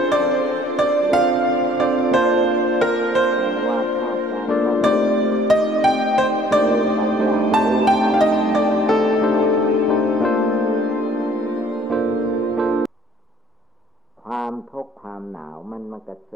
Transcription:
Already playing: tine electric piano C4 D4 F4 A4 C5
0.12 grand piano D5
0.79 grand piano D5
1.11 tine electric piano C4 D4 F4 A4 C5, grand piano F5
1.79 tine electric piano C4 D4 F4 A4 C5, grand piano D5
2.11 tine electric piano A#3 D4 F4 A5, grand piano C5
2.16 tine electric piano C5
2.81 grand piano A#4
3.15 grand piano C5
4.48 tine electric piano A#3 D4 F4 A4 D5
4.81 tine electric piano A3 C4 D#4 G4, grand piano D5
4.86 tine electric piano C5
5.50 grand piano D#5
5.84 grand piano G5
6.18 grand piano C5
6.51 tine electric piano A3 D4 D#4 G4 C5, grand piano D5
7.19 tine electric piano A3 D4 D#4 G4 C5
7.52 tine electric piano A3 C4 D#4 G4, grand piano A5
7.56 tine electric piano C5
7.87 grand piano G5
8.14 grand piano F5
8.21 grand piano D#5
8.55 grand piano D5
8.89 grand piano A4
9.21 tine electric piano A3 D4 D#4 G4 C5
9.88 tine electric piano A3 D4 D#4 G4 C5
10.20 tine electric piano A#3 D4 F4 A4
10.25 tine electric piano C5
11.90 tine electric piano A#3 D4 F4 A4 C5
12.57 tine electric piano A#3 D4 F4 A4 C5

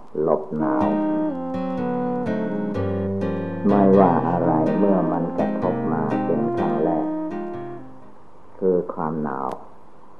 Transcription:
0.60 trombone D#4
0.81 nylon-string guitar F3 G#3 D#4 G4
1.32 trombone C4
1.54 nylon-string guitar F#3
1.77 nylon-string guitar D3, trombone B3
2.26 nylon-string guitar F#3 C4 D#4, trombone A3
2.51 trombone G#3
2.74 nylon-string guitar G2 F3 A#3 C#4, trombone G3
3.21 nylon-string guitar F3 A#3 C#4
3.69 nylon-string guitar C3 E3 A#3 C#4
3.93 nylon-string guitar E3 A#3 C#4
4.45 trombone D#4
4.66 nylon-string guitar F3 G#3 D#4 G4
5.17 trombone C4
5.38 nylon-string guitar G#3 D#4 G4
5.62 nylon-string guitar C3, trombone A#3
5.96 trombone G#3
6.10 nylon-string guitar G#3 D#4 G4, trombone C4
6.36 trombone F4
6.57 nylon-string guitar F3 G#3 D#4 G4
6.84 trombone D#4
7.31 nylon-string guitar G#3 D#4 G4, trombone F4
7.54 nylon-string guitar C3
7.80 trombone C4
8.01 nylon-string guitar G#3 D#4 G4

